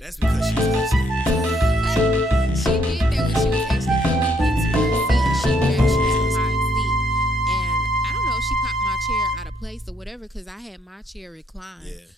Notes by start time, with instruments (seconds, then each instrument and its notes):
0.22 fingered electric bass A1, accordion E5, bombo low, high conga, high timbale, long guiro
0.41 accordion E5
0.57 nylon-string guitar C4 E4 A4, accordion G5, bombo rim, high conga, high timbale, short guiro
0.74 accordion A5, high timbale, short guiro
0.91 fingered electric bass C2, accordion B5, bombo low, high conga, high timbale, long guiro
1.10 accordion A5
1.26 fingered electric bass E2, nylon-string guitar C4 E4 A4, accordion A5, bombo rim, high conga, high timbale, low timbale, short guiro
1.44 accordion E5, high timbale, short guiro
1.61 fingered electric bass A1, bombo low, high conga, high timbale, long guiro
1.96 nylon-string guitar C4 E4 A4, bombo rim, high conga, high timbale, short guiro
2.13 high timbale, short guiro
2.31 fingered electric bass C2, bombo low, high conga, high timbale, long guiro
2.49 high conga
2.65 fingered electric bass E2, nylon-string guitar C4 E4 A4, bombo rim, high conga, high timbale, low timbale, short guiro
2.83 high timbale, short guiro
3.00 fingered electric bass A1, accordion E5, bombo low, high conga, high timbale, long guiro
3.17 accordion E5, high conga
3.34 nylon-string guitar C4 E4 A4, accordion G5, bombo rim, high conga, high timbale, short guiro
3.52 accordion A5, high timbale, short guiro
3.69 fingered electric bass C2, accordion A5, bombo low, bombo rim, high conga, high timbale, long guiro
3.87 accordion G5, high conga
4.04 fingered electric bass E2, nylon-string guitar C4 E4 B4, bombo rim, high conga, high timbale, short guiro
4.22 high timbale, short guiro
4.39 fingered electric bass A1, accordion A5, bombo low, high conga, high timbale, long guiro
4.57 high conga
4.74 nylon-string guitar C4 E4 A4, accordion C6, bombo rim, high conga, high timbale, short guiro
4.92 low timbale, short guiro
5.09 fingered electric bass C2, accordion B5, bombo low, bombo rim, high conga, low timbale, long guiro
5.26 high conga
5.44 fingered electric bass E2, nylon-string guitar C4 E4 A4, accordion A5, bombo rim, low conga, short guiro
5.62 low conga, low timbale, short guiro
5.77 fingered electric bass A1, nylon-string guitar C4 E4 A4, accordion C6, bombo low, low conga, low timbale, long guiro